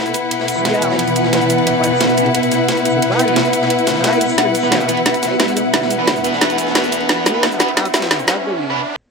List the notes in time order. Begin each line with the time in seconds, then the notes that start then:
Already playing: B2 B3 E4 B4 E5 F#5
0.06 ride, cabasa
0.14 closed hi-hat, ride, cabasa
0.31 closed hi-hat, ride
0.40 snare
0.48 closed hi-hat, ride, cabasa
0.56 E3 B3 B4
0.65 snare, closed hi-hat, ride
0.74 cabasa
0.82 E3 B3 B4, closed hi-hat, ride, cabasa
0.91 snare
0.99 closed hi-hat, ride
1.08 closed hi-hat, cabasa
1.16 closed hi-hat, ride, cabasa
1.24 snare
1.33 snare, closed hi-hat, ride
1.41 ride, cabasa
1.50 closed hi-hat, ride, cabasa
1.58 ride
1.67 closed hi-hat, ride
1.84 closed hi-hat, ride, cabasa
1.92 E3 B3 B4
2.01 snare, closed hi-hat, ride
2.09 cabasa
2.17 E3 B3 B4, closed hi-hat, ride, cabasa
2.26 ride
2.34 closed hi-hat, ride
2.43 closed hi-hat, ride, cabasa
2.52 snare, closed hi-hat, ride, cabasa
2.69 snare, closed hi-hat, ride
2.77 ride, cabasa
2.85 closed hi-hat, ride, cabasa
3.02 closed hi-hat, ride
3.11 snare
3.19 closed hi-hat, ride, cabasa
3.27 E3 B3 B4, closed hi-hat
3.36 snare, closed hi-hat, ride
3.45 cabasa
3.53 closed hi-hat, ride, cabasa
3.62 snare
3.70 closed hi-hat, ride
3.79 closed hi-hat, cabasa
3.87 snare, closed hi-hat, ride, cabasa
3.96 snare
4.04 snare, closed hi-hat, ride
4.12 ride, cabasa
4.21 closed hi-hat, ride, cabasa
4.29 ride
4.38 D4, snare, closed hi-hat, ride, riser
4.55 closed hi-hat, ride, cabasa
4.63 E3 B3 B4
4.72 snare, closed hi-hat, ride
4.80 cabasa
4.88 E3 B3 B4, closed hi-hat, ride, cabasa
4.97 ride
5.06 snare, closed hi-hat, ride
5.14 closed hi-hat, ride, cabasa
5.23 snare, closed hi-hat, ride, cabasa
5.40 snare, closed hi-hat, ride
5.48 ride, cabasa
5.56 closed hi-hat, ride, cabasa
5.74 snare, closed hi-hat, ride
5.82 snare
5.90 closed hi-hat, ride, cabasa
5.99 E3 B3 B4
6.07 snare, closed hi-hat, ride
6.16 cabasa
6.24 E3 B3 B4, closed hi-hat, ride, cabasa
6.33 snare
6.41 snare, closed hi-hat, ride
6.50 closed hi-hat, cabasa
6.58 closed hi-hat, ride, cabasa
6.67 snare
6.75 snare, closed hi-hat, ride
6.84 ride, cabasa
6.92 closed hi-hat, ride, cabasa
7.01 ride
7.09 snare, closed hi-hat, ride
7.26 snare, closed hi-hat, ride, cabasa
7.34 E3 B3 B4
7.43 snare, closed hi-hat, ride
7.52 cabasa
7.60 E3 B3 B4, snare, closed hi-hat, ride, cabasa
7.68 ride
7.77 snare, closed hi-hat, ride
7.85 closed hi-hat, ride, cabasa
7.94 snare, closed hi-hat, ride, cabasa
8.02 snare, ride
8.11 snare, closed hi-hat, ride
8.19 ride, cabasa
8.28 snare, closed hi-hat, ride, cabasa
8.70 E3 B3 B4